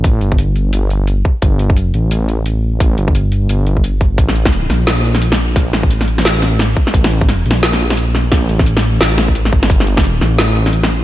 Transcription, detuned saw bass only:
Already playing: A1
0.21 G1
0.73 G1
1.42 G1
1.94 A1
2.98 G1
3.49 G1
4.18 A1
4.70 A#1
5.73 A1
6.25 A1
6.94 A1
7.46 A#1
8.49 A1
9.01 A1
9.49 G#1
9.70 G1
10.22 A1

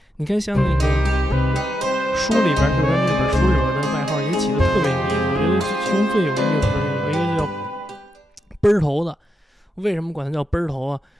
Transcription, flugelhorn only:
0.57 C5
0.82 G4
1.32 B4
1.83 C5
2.35 C5
2.83 D5
3.34 C5
4.60 C5
4.85 G4
5.36 G#4
5.61 C5
6.38 B4

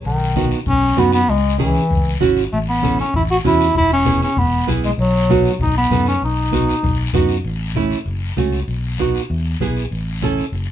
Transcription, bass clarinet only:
0.06 D#3
0.68 C#4
0.99 B3
1.14 B3
1.30 G#3
1.59 E3
2.52 A3
2.69 B3
3.00 C#4
3.16 E4
3.31 F#4
3.47 E4
3.77 E4
3.93 C#4
4.23 C#4
4.38 B3
4.85 G#3
5.01 F#3
5.63 D#4
5.78 B3
6.08 C#4
6.25 D#4

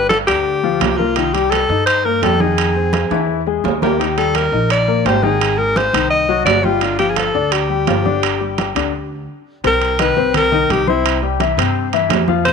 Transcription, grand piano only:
Already playing: G3 G4
0.28 D3 D4
0.63 F3 F4
0.99 A#3 A#4
1.16 D#3 D#4
1.34 G3 G4
1.70 D#4 D#5
2.05 A#3 A#4
2.22 G3 G4
2.40 D#3 D#4
2.75 C4 C5
3.11 E3 E4
3.47 G#3 G#4
3.82 A#3 A#4
3.99 D#3 D#4
4.17 G3 G4
4.53 D#4 D#5
4.88 A#3 A#4
5.06 G3 G4
5.23 D#3 D#4
5.58 G#3 G#4
5.94 D#3 D#4
6.29 F#3 F#4
6.64 G3 G4
6.82 D3 D4
6.99 F3 F4
7.34 D4 D5
7.69 G3 G4
7.87 F3 F4
8.05 D3 D4
8.41 G3 G4
8.76 D3 D4
9.64 C3 C4 C5
9.99 D#3 D#4 D#5
10.17 C3 C4 C5
10.52 D#3 D#4 D#5
10.87 C4 C5 C6
11.22 G3 G4 G5
11.40 E3 E4 E5
11.58 C3 C4 C5
11.93 E3 E4 E5
12.28 F3 F4 F5
12.45 C3 C4 C5

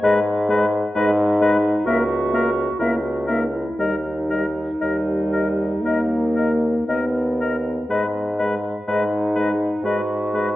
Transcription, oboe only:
0.04 B4
0.49 B4
0.95 B4
1.42 B4
1.87 A#4
2.34 A#4
2.79 A#4
3.27 A#4
3.80 A#4
4.30 A#4
4.81 A#4
5.32 A#4
5.85 A#4
6.36 A#4
6.89 A#4
7.41 A#4
7.90 B4
8.39 B4
8.88 B4
9.36 B4
9.85 B4
10.34 B4

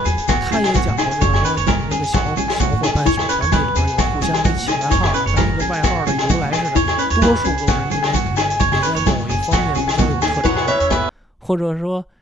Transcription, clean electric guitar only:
0.05 G#4
0.29 F#4
0.52 G#4
0.75 F#4
0.99 G#4
1.21 C#5
1.45 B4
1.57 C#5
1.68 A#4
1.91 G#4
2.14 F#4
2.37 G#4
2.60 F#4
2.83 G#4
3.06 C#5
3.29 B4
3.41 C#5
3.53 B4
3.77 G#4
3.99 F#4
4.22 G#4
4.45 F#4
4.68 G#4
4.91 C#5
5.14 B4
5.26 C#5
5.37 A#4
5.60 G#4
5.84 F#4
6.07 G#4
6.30 F#4
6.52 G#4
6.76 C#5
6.99 B4
7.11 C#5
7.22 B4
7.45 G#4
7.69 F#4
7.91 G#4
8.14 F#4
8.37 G#4
8.60 C#5
8.83 B4
8.95 C#5
9.29 G#4
9.53 F#4
9.75 G#4
9.99 F#4
10.22 G#4
10.45 C#5
10.68 B4
10.81 C#5
10.92 B4

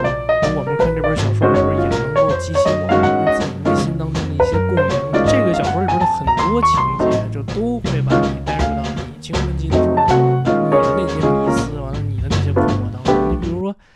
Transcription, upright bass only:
0.04 A#1
0.42 B1
0.66 muted upright bass stroke
0.79 A#1
1.16 G#1
1.54 F#1
1.91 A#1
2.28 F2
2.66 F#2
3.02 G#2
3.27 muted upright bass stroke
3.40 F#2
3.77 C#2
4.15 F2
4.52 F#2
4.88 C#2
5.24 G#2
5.50 muted upright bass stroke
5.62 F#2
6.00 F2
6.37 D#2
6.74 C2
6.87 A1
6.99 F1
7.11 A1
7.48 A#1
7.84 C2
8.22 C#2
8.59 D2
8.96 D#2
9.33 C#2
9.70 F2
10.07 C3
10.45 A#2
10.82 D#2
11.19 C#2
11.56 A#1
11.93 G#1
12.30 F#1
12.68 G1
12.93 muted upright bass stroke
13.06 B1
13.42 F#2

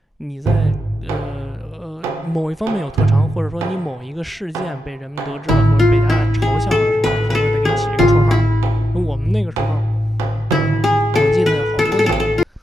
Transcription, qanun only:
5.49 E4
5.79 F4
6.10 E4
6.42 G#4
6.71 A4
7.04 B4
7.30 B4
7.35 A4
7.65 G#4
7.99 F4
8.31 E4
10.52 E4
10.84 G#4
11.15 A4
11.46 B4
11.79 A4
11.85 A4
11.92 A4
11.99 A4
12.06 A4
12.12 A4
12.20 A4
12.38 F4

